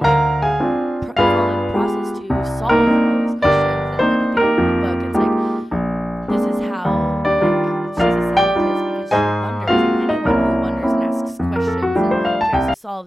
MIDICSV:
0, 0, Header, 1, 2, 480
1, 0, Start_track
1, 0, Tempo, 568182
1, 27, Time_signature, 4, 2, 24, 8
1, 10766, End_track
2, 0, Start_track
2, 0, Title_t, "Grand piano"
2, 0, Program_c, 0, 0
2, 12, Note_on_c, 0, 38, 68
2, 34, Note_on_c, 0, 70, 76
2, 35, Note_on_c, 0, 77, 79
2, 37, Note_on_c, 0, 82, 102
2, 339, Note_off_c, 0, 70, 0
2, 339, Note_off_c, 0, 77, 0
2, 341, Note_off_c, 0, 82, 0
2, 359, Note_on_c, 0, 68, 58
2, 359, Note_on_c, 0, 80, 86
2, 363, Note_on_c, 0, 77, 60
2, 438, Note_off_c, 0, 38, 0
2, 508, Note_on_c, 0, 60, 58
2, 508, Note_on_c, 0, 62, 53
2, 512, Note_on_c, 0, 65, 62
2, 805, Note_off_c, 0, 80, 0
2, 806, Note_off_c, 0, 68, 0
2, 808, Note_off_c, 0, 77, 0
2, 854, Note_off_c, 0, 60, 0
2, 854, Note_off_c, 0, 62, 0
2, 856, Note_off_c, 0, 65, 0
2, 984, Note_on_c, 0, 77, 92
2, 999, Note_on_c, 0, 43, 73
2, 1000, Note_on_c, 0, 59, 64
2, 1001, Note_on_c, 0, 65, 72
2, 1001, Note_on_c, 0, 68, 66
2, 1008, Note_on_c, 0, 71, 75
2, 1413, Note_off_c, 0, 43, 0
2, 1414, Note_off_c, 0, 59, 0
2, 1461, Note_off_c, 0, 65, 0
2, 1469, Note_on_c, 0, 56, 52
2, 1471, Note_on_c, 0, 59, 46
2, 1473, Note_on_c, 0, 67, 60
2, 1474, Note_on_c, 0, 65, 48
2, 1764, Note_off_c, 0, 77, 0
2, 1773, Note_off_c, 0, 68, 0
2, 1776, Note_off_c, 0, 71, 0
2, 1815, Note_off_c, 0, 56, 0
2, 1816, Note_off_c, 0, 59, 0
2, 1817, Note_off_c, 0, 65, 0
2, 1817, Note_off_c, 0, 67, 0
2, 1942, Note_on_c, 0, 48, 67
2, 1947, Note_on_c, 0, 36, 65
2, 2276, Note_on_c, 0, 70, 97
2, 2287, Note_on_c, 0, 58, 70
2, 2290, Note_on_c, 0, 63, 64
2, 2364, Note_off_c, 0, 48, 0
2, 2367, Note_off_c, 0, 36, 0
2, 2412, Note_off_c, 0, 58, 0
2, 2413, Note_off_c, 0, 63, 0
2, 2424, Note_on_c, 0, 58, 59
2, 2426, Note_on_c, 0, 63, 65
2, 2429, Note_on_c, 0, 60, 54
2, 2430, Note_on_c, 0, 62, 52
2, 2724, Note_off_c, 0, 70, 0
2, 2773, Note_off_c, 0, 58, 0
2, 2774, Note_off_c, 0, 63, 0
2, 2775, Note_off_c, 0, 60, 0
2, 2776, Note_off_c, 0, 62, 0
2, 2893, Note_on_c, 0, 74, 109
2, 2907, Note_on_c, 0, 31, 67
2, 2909, Note_on_c, 0, 62, 76
2, 2911, Note_on_c, 0, 67, 72
2, 2915, Note_on_c, 0, 70, 64
2, 3327, Note_off_c, 0, 31, 0
2, 3356, Note_off_c, 0, 62, 0
2, 3357, Note_off_c, 0, 67, 0
2, 3359, Note_off_c, 0, 70, 0
2, 3370, Note_on_c, 0, 72, 93
2, 3379, Note_on_c, 0, 58, 55
2, 3383, Note_on_c, 0, 60, 51
2, 3386, Note_on_c, 0, 62, 47
2, 3389, Note_on_c, 0, 63, 62
2, 3396, Note_off_c, 0, 74, 0
2, 3691, Note_on_c, 0, 70, 90
2, 3715, Note_off_c, 0, 63, 0
2, 3716, Note_off_c, 0, 58, 0
2, 3722, Note_off_c, 0, 72, 0
2, 3728, Note_on_c, 0, 63, 56
2, 3729, Note_on_c, 0, 58, 53
2, 3729, Note_on_c, 0, 67, 54
2, 3733, Note_off_c, 0, 60, 0
2, 3734, Note_off_c, 0, 62, 0
2, 3867, Note_on_c, 0, 53, 68
2, 3871, Note_on_c, 0, 41, 65
2, 4287, Note_off_c, 0, 53, 0
2, 4289, Note_off_c, 0, 41, 0
2, 4301, Note_off_c, 0, 70, 0
2, 4320, Note_off_c, 0, 58, 0
2, 4320, Note_off_c, 0, 63, 0
2, 4320, Note_off_c, 0, 67, 0
2, 4343, Note_on_c, 0, 58, 55
2, 4345, Note_on_c, 0, 56, 58
2, 4345, Note_on_c, 0, 63, 51
2, 4347, Note_on_c, 0, 65, 58
2, 4348, Note_on_c, 0, 67, 69
2, 4693, Note_off_c, 0, 58, 0
2, 4694, Note_off_c, 0, 56, 0
2, 4694, Note_off_c, 0, 63, 0
2, 4695, Note_off_c, 0, 65, 0
2, 4695, Note_off_c, 0, 67, 0
2, 4827, Note_on_c, 0, 34, 72
2, 5247, Note_off_c, 0, 34, 0
2, 5307, Note_on_c, 0, 56, 59
2, 5308, Note_on_c, 0, 60, 46
2, 5310, Note_on_c, 0, 58, 49
2, 5314, Note_on_c, 0, 62, 63
2, 5655, Note_off_c, 0, 56, 0
2, 5655, Note_off_c, 0, 60, 0
2, 5656, Note_off_c, 0, 58, 0
2, 5658, Note_off_c, 0, 62, 0
2, 5786, Note_on_c, 0, 55, 68
2, 5787, Note_on_c, 0, 39, 65
2, 6122, Note_on_c, 0, 74, 89
2, 6127, Note_on_c, 0, 62, 54
2, 6133, Note_on_c, 0, 67, 58
2, 6207, Note_off_c, 0, 39, 0
2, 6207, Note_off_c, 0, 55, 0
2, 6251, Note_off_c, 0, 62, 0
2, 6261, Note_on_c, 0, 55, 60
2, 6264, Note_on_c, 0, 51, 59
2, 6264, Note_on_c, 0, 62, 57
2, 6269, Note_on_c, 0, 65, 72
2, 6612, Note_off_c, 0, 55, 0
2, 6613, Note_off_c, 0, 51, 0
2, 6613, Note_off_c, 0, 62, 0
2, 6616, Note_off_c, 0, 65, 0
2, 6722, Note_off_c, 0, 67, 0
2, 6734, Note_on_c, 0, 34, 72
2, 6746, Note_off_c, 0, 74, 0
2, 6755, Note_on_c, 0, 77, 83
2, 6758, Note_on_c, 0, 74, 65
2, 6760, Note_on_c, 0, 65, 67
2, 6764, Note_on_c, 0, 70, 66
2, 6829, Note_off_c, 0, 77, 0
2, 7060, Note_off_c, 0, 74, 0
2, 7063, Note_off_c, 0, 65, 0
2, 7065, Note_off_c, 0, 70, 0
2, 7069, Note_on_c, 0, 79, 108
2, 7072, Note_on_c, 0, 74, 70
2, 7081, Note_on_c, 0, 67, 70
2, 7160, Note_off_c, 0, 34, 0
2, 7224, Note_on_c, 0, 55, 56
2, 7232, Note_on_c, 0, 62, 49
2, 7232, Note_on_c, 0, 65, 64
2, 7233, Note_on_c, 0, 63, 50
2, 7573, Note_off_c, 0, 55, 0
2, 7577, Note_off_c, 0, 62, 0
2, 7577, Note_off_c, 0, 63, 0
2, 7577, Note_off_c, 0, 65, 0
2, 7671, Note_off_c, 0, 74, 0
2, 7676, Note_off_c, 0, 67, 0
2, 7698, Note_on_c, 0, 80, 97
2, 7703, Note_on_c, 0, 68, 75
2, 7704, Note_on_c, 0, 75, 70
2, 7707, Note_on_c, 0, 72, 78
2, 7715, Note_on_c, 0, 44, 69
2, 7722, Note_off_c, 0, 79, 0
2, 8131, Note_off_c, 0, 44, 0
2, 8149, Note_off_c, 0, 80, 0
2, 8152, Note_off_c, 0, 68, 0
2, 8152, Note_off_c, 0, 75, 0
2, 8154, Note_off_c, 0, 72, 0
2, 8173, Note_on_c, 0, 77, 96
2, 8185, Note_on_c, 0, 65, 73
2, 8196, Note_on_c, 0, 56, 57
2, 8196, Note_on_c, 0, 60, 55
2, 8197, Note_on_c, 0, 66, 66
2, 8198, Note_on_c, 0, 58, 57
2, 8495, Note_off_c, 0, 65, 0
2, 8522, Note_off_c, 0, 77, 0
2, 8523, Note_on_c, 0, 75, 83
2, 8527, Note_on_c, 0, 63, 63
2, 8538, Note_off_c, 0, 56, 0
2, 8538, Note_off_c, 0, 60, 0
2, 8539, Note_off_c, 0, 66, 0
2, 8540, Note_off_c, 0, 58, 0
2, 8661, Note_on_c, 0, 36, 70
2, 8662, Note_off_c, 0, 63, 0
2, 8671, Note_on_c, 0, 70, 74
2, 8674, Note_off_c, 0, 75, 0
2, 8679, Note_on_c, 0, 58, 54
2, 8679, Note_on_c, 0, 61, 56
2, 8680, Note_on_c, 0, 64, 55
2, 9083, Note_off_c, 0, 36, 0
2, 9133, Note_off_c, 0, 58, 0
2, 9133, Note_off_c, 0, 61, 0
2, 9139, Note_off_c, 0, 64, 0
2, 9146, Note_on_c, 0, 58, 56
2, 9146, Note_on_c, 0, 61, 51
2, 9149, Note_on_c, 0, 60, 48
2, 9152, Note_on_c, 0, 64, 59
2, 9446, Note_off_c, 0, 70, 0
2, 9493, Note_off_c, 0, 58, 0
2, 9493, Note_off_c, 0, 61, 0
2, 9494, Note_off_c, 0, 60, 0
2, 9496, Note_off_c, 0, 64, 0
2, 9625, Note_on_c, 0, 41, 61
2, 9763, Note_on_c, 0, 70, 66
2, 9862, Note_on_c, 0, 69, 70
2, 9938, Note_off_c, 0, 70, 0
2, 9981, Note_off_c, 0, 69, 0
2, 9990, Note_on_c, 0, 66, 70
2, 10045, Note_off_c, 0, 41, 0
2, 10083, Note_off_c, 0, 66, 0
2, 10099, Note_on_c, 0, 53, 54
2, 10102, Note_on_c, 0, 67, 68
2, 10103, Note_on_c, 0, 55, 56
2, 10107, Note_on_c, 0, 57, 55
2, 10107, Note_on_c, 0, 62, 66
2, 10232, Note_on_c, 0, 72, 76
2, 10265, Note_off_c, 0, 67, 0
2, 10347, Note_on_c, 0, 77, 78
2, 10412, Note_off_c, 0, 72, 0
2, 10449, Note_off_c, 0, 53, 0
2, 10451, Note_off_c, 0, 55, 0
2, 10453, Note_off_c, 0, 57, 0
2, 10453, Note_off_c, 0, 62, 0
2, 10463, Note_off_c, 0, 77, 0
2, 10482, Note_on_c, 0, 81, 89
2, 10569, Note_off_c, 0, 81, 0
2, 10583, Note_on_c, 0, 36, 70
2, 10594, Note_on_c, 0, 79, 72
2, 10714, Note_on_c, 0, 77, 79
2, 10751, Note_off_c, 0, 79, 0
2, 10766, Note_off_c, 0, 36, 0
2, 10766, Note_off_c, 0, 77, 0
2, 10766, End_track
0, 0, End_of_file